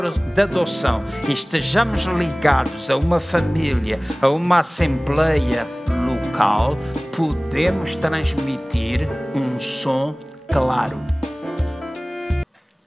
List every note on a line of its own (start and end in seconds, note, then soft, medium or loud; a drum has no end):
0.00 0.29 C3 medium
0.00 0.29 G3 medium
0.00 0.30 A3 medium
0.00 0.30 E4 medium
0.00 0.14 G4 loud
0.00 0.13 E5 medium
0.00 shaker soft
0.11 0.21 E4 medium
0.11 0.19 C5 medium
0.11 closed hi-hat medium
0.16 0.48 G1 medium
0.16 0.57 F4 medium
0.16 0.54 D5 medium
0.16 kick medium
0.16 low conga medium
0.16 shaker soft
0.37 shaker soft
0.50 1.71 C3 medium
0.50 1.72 G3 medium
0.50 1.73 A3 medium
0.50 0.60 D#4 medium
0.50 1.09 C5 medium
0.50 closed hi-hat medium
0.50 shaker medium
0.55 1.10 E4 medium
0.60 1.77 E4 medium
0.73 high conga soft
0.73 shaker soft
0.87 1.19 A1 medium
0.87 kick loud
0.87 closed hi-hat medium
0.87 shaker soft
1.08 1.23 F5 medium
1.08 high conga medium
1.08 shaker soft
1.12 1.24 A4 medium
1.22 1.41 G4 medium
1.22 1.33 E5 medium
1.22 snare medium
1.22 closed hi-hat medium
1.22 shaker medium
1.44 shaker soft
1.58 1.91 C2 medium
1.58 3.70 C5 medium
1.58 snare soft
1.58 open hi-hat soft
1.58 low conga soft
1.58 shaker soft
1.62 3.71 E4 loud
1.82 shaker soft
1.93 2.58 D2 loud
1.93 3.14 D3 medium
1.93 3.15 F3 medium
1.93 3.16 C4 medium
1.93 closed hi-hat medium
1.93 shaker medium
1.97 3.16 E4 medium
2.16 shaker soft
2.30 closed hi-hat medium
2.30 low conga medium
2.30 shaker soft
2.51 kick medium
2.51 shaker soft
2.65 snare loud
2.65 closed hi-hat medium
2.65 shaker medium
2.87 shaker soft
3.01 3.34 F2 medium
3.01 kick loud
3.01 closed hi-hat medium
3.01 low conga medium
3.01 shaker soft
3.23 shaker soft
3.35 3.69 G1 loud
3.35 4.58 B2 medium
3.35 4.57 D3 medium
3.35 4.58 G3 medium
3.35 closed hi-hat medium
3.35 shaker medium
3.39 4.59 F3 loud
3.59 high conga soft
3.59 shaker soft
3.73 4.05 B1 medium
3.73 kick loud
3.73 closed hi-hat medium
3.73 shaker soft
3.94 high conga medium
3.94 shaker soft
4.08 snare medium
4.08 closed hi-hat medium
4.08 shaker medium
4.30 closed hi-hat medium
4.30 shaker soft
4.44 closed hi-hat medium
4.44 low conga medium
4.44 shaker soft
4.67 shaker soft
4.78 5.44 C2 loud
4.78 6.00 C3 medium
4.78 6.00 E3 medium
4.78 5.20 C4 loud
4.78 5.17 G4 medium
4.78 6.01 B4 medium
4.78 kick loud
4.78 closed hi-hat medium
4.78 shaker medium
4.82 6.02 D4 medium
5.00 shaker soft
5.15 5.88 D4 loud
5.15 5.86 B4 loud
5.15 closed hi-hat medium
5.15 low conga medium
5.15 shaker soft
5.35 kick medium
5.35 shaker soft
5.51 snare loud
5.51 closed hi-hat loud
5.51 shaker medium
5.72 shaker soft
5.86 6.19 B1 medium
5.86 6.61 E4 loud
5.86 6.59 C5 loud
5.86 kick loud
5.86 closed hi-hat medium
5.86 low conga medium
5.86 shaker soft
6.08 closed hi-hat medium
6.08 shaker soft
6.21 7.44 B2 medium
6.21 7.43 C3 medium
6.21 7.43 E3 medium
6.21 closed hi-hat medium
6.21 shaker medium
6.25 7.45 D4 medium
6.44 high conga soft
6.44 shaker soft
6.57 6.91 C2 medium
6.57 6.98 B3 medium
6.57 6.93 G4 medium
6.57 kick medium
6.57 closed hi-hat medium
6.57 shaker soft
6.79 high conga medium
6.79 shaker medium
6.93 7.29 C4 medium
6.93 7.26 G4 medium
6.93 snare loud
6.93 closed hi-hat medium
6.93 shaker medium
7.15 shaker soft
7.25 7.33 A3 medium
7.25 7.29 F4 medium
7.25 7.99 G4 medium
7.29 7.62 D2 medium
7.29 8.02 A#3 loud
7.29 closed hi-hat medium
7.29 low conga medium
7.29 shaker soft
7.52 shaker soft
7.64 8.30 E2 loud
7.64 8.86 D3 medium
7.64 8.86 G3 medium
7.64 8.87 A#3 medium
7.64 closed hi-hat medium
7.64 shaker medium
7.68 8.88 E4 medium
7.86 closed hi-hat soft
7.86 shaker soft
7.99 8.35 A#3 medium
7.99 8.34 G4 medium
7.99 closed hi-hat medium
7.99 low conga medium
7.99 shaker soft
8.22 kick medium
8.22 shaker soft
8.35 8.76 D4 medium
8.35 8.73 A#4 medium
8.35 snare loud
8.35 closed hi-hat medium
8.35 shaker medium
8.59 shaker medium
8.71 9.05 G2 medium
8.71 10.16 C#4 medium
8.71 10.15 A4 medium
8.71 kick loud
8.71 closed hi-hat medium
8.71 low conga medium
8.71 shaker soft
8.95 kick medium
8.95 closed hi-hat soft
8.95 shaker soft
9.07 10.28 C#3 medium
9.07 10.29 A3 medium
9.07 10.30 A#3 medium
9.07 10.30 G4 medium
10.49 11.03 D2 loud
10.49 11.25 C4 medium
10.49 11.26 D4 medium
10.49 11.25 E4 medium
10.49 kick loud
10.49 closed hi-hat medium
10.49 shaker medium
10.53 11.27 F4 medium
10.72 closed hi-hat soft
10.72 shaker soft
10.87 closed hi-hat medium
10.87 low conga medium
10.87 shaker soft
11.07 kick medium
11.07 shaker soft
11.22 11.77 D4 medium
11.22 11.76 A4 medium
11.22 snare loud
11.22 closed hi-hat medium
11.22 shaker medium
11.42 11.55 E3 medium
11.42 11.56 C4 medium
11.42 11.57 D4 medium
11.42 shaker medium
11.47 11.57 F4 medium
11.57 12.43 F3 medium
11.57 12.43 C4 medium
11.57 12.43 D4 medium
11.57 12.43 F4 medium
11.57 kick loud
11.57 closed hi-hat medium
11.57 low conga medium
11.57 shaker soft
11.80 11.94 E4 medium
11.80 11.93 C5 medium
11.80 shaker soft
11.94 12.43 F4 loud
11.94 12.43 D5 medium
11.94 closed hi-hat medium
11.94 shaker medium
12.17 shaker soft
12.30 12.43 C2 medium
12.30 kick medium
12.30 closed hi-hat medium
12.30 high conga soft
12.30 shaker medium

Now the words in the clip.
de adoção e estejamos ligados a uma família, a uma assembleia local, podemos transmitir um som claro.